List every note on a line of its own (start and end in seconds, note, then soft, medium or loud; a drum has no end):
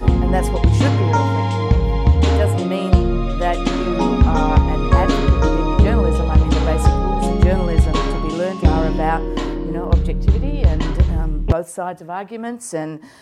0.00 1.18 G#4 medium
0.00 5.75 F5 medium
0.07 0.62 G#1 loud
0.07 0.57 F#3 medium
0.07 0.57 A#3 medium
0.07 0.58 C4 medium
0.07 0.58 F4 medium
0.07 2.55 A#4 medium
0.07 2.55 G#5 medium
0.07 2.55 C6 medium
0.07 kick loud
0.07 closed hi-hat medium
0.43 closed hi-hat soft
0.55 closed hi-hat soft
0.64 1.67 G#2 loud
0.64 kick medium
0.64 closed hi-hat medium
0.79 snare loud
0.79 closed hi-hat medium
1.13 2.54 C#4 medium
1.13 2.53 A#4 medium
1.13 open hi-hat medium
1.50 closed hi-hat medium
1.71 2.05 G#1 loud
1.71 kick loud
2.07 2.44 D#2 loud
2.07 kick medium
2.22 snare loud
2.22 closed hi-hat medium
2.43 2.57 G#2 medium
2.57 3.99 F#3 medium
2.57 3.99 C#4 soft
2.57 2.91 F4 medium
2.57 5.76 C#5 medium
2.57 8.61 D#5 medium
2.57 7.18 D#6 medium
2.57 closed hi-hat medium
2.93 4.17 D#1 loud
2.93 3.97 A#3 medium
2.93 3.99 F4 medium
2.93 kick loud
2.93 closed hi-hat medium
3.29 closed hi-hat soft
3.41 closed hi-hat soft
3.53 closed hi-hat medium
3.65 snare loud
3.65 closed hi-hat medium
3.99 4.32 F#3 soft
3.99 4.34 B3 medium
3.99 4.32 C#4 soft
3.99 4.33 F4 medium
3.99 4.33 G#4 medium
3.99 5.69 A#5 soft
3.99 closed hi-hat medium
4.21 4.56 D#1 loud
4.21 kick medium
4.35 4.89 C#4 medium
4.35 4.94 A#4 loud
4.35 closed hi-hat medium
4.57 4.91 D#1 medium
4.57 kick loud
4.92 5.27 D#1 loud
4.92 5.40 F4 medium
4.92 5.44 C#5 loud
4.92 kick medium
5.08 snare loud
5.08 closed hi-hat medium
5.28 5.43 A#1 loud
5.28 kick medium
5.42 5.78 D#1 loud
5.42 5.79 D#4 medium
5.42 6.90 A#4 loud
5.42 closed hi-hat medium
5.79 6.33 B1 loud
5.79 6.82 G#3 medium
5.79 7.21 B3 medium
5.79 6.82 C#4 medium
5.79 6.83 D#4 medium
5.79 7.21 G#5 medium
5.79 kick loud
5.79 closed hi-hat medium
6.15 closed hi-hat medium
6.35 6.84 B1 loud
6.35 kick medium
6.50 snare loud
6.50 closed hi-hat medium
6.85 7.23 D#1 loud
6.85 7.21 C#4 medium
6.85 8.24 G#4 medium
6.85 kick loud
6.85 closed hi-hat medium
7.22 7.41 F1 loud
7.22 8.61 F#3 medium
7.22 8.61 G#3 soft
7.22 8.61 C#4 soft
7.22 8.61 F4 medium
7.22 8.63 G#4 medium
7.22 8.64 F5 medium
7.22 8.64 C#6 medium
7.22 closed hi-hat medium
7.43 7.77 D#1 loud
7.43 kick loud
7.78 8.27 D#1 medium
7.78 kick medium
7.93 8.97 C#6 medium
7.93 snare loud
7.93 closed hi-hat medium
8.29 open hi-hat medium
8.62 9.89 D#1 loud
8.62 11.45 F#3 medium
8.62 11.46 C#4 medium
8.62 11.46 D#4 medium
8.62 11.47 F4 medium
8.62 kick loud
8.62 crash medium
8.67 11.48 A#4 medium
9.37 cross-stick loud
9.93 10.27 D#1 loud
9.93 kick medium
10.28 10.62 D#1 medium
10.28 kick medium
10.64 10.98 D#1 medium
10.64 kick medium
10.80 cross-stick loud
11.00 11.14 D#1 medium
11.00 kick medium
11.15 11.49 D#1 loud
11.48 11.53 G#3 medium
11.48 11.53 C4 medium